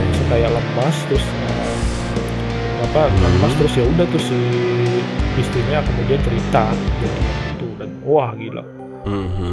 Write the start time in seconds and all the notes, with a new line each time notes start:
Already playing: D3 F3 A3 D4
0.14 snare, ride
0.47 D3 A3 D4, ride
0.81 D3 F3 A3 D4, ride
1.14 A#1 A#2 F3 A#3 C#4, kick, ride
1.49 A#1, ride
1.82 A#1, kick, ride
2.16 snare, ride
2.49 A#2 F3 A#3, ride
2.82 A#1 A#2 F3 A#3 C#4, ride
3.15 B1 B2 F#3 B3 D4, kick, crash
3.52 ride
3.85 B2, kick, ride
4.19 snare, ride
4.51 B2 F#3 B3, ride
4.84 B2 F#3 B3 D4, ride
5.18 G1 G2 D3 G3 B3 D4, kick, ride
5.53 G1, ride
5.86 G1, kick, ride
6.20 kick
6.38 snare
6.53 G2 D3 G3
6.71 snare
6.87 C2 G2 D3 G3 B3 D4, kick
7.04 snare
7.21 D2 D3 F3 A3 D4, kick, crash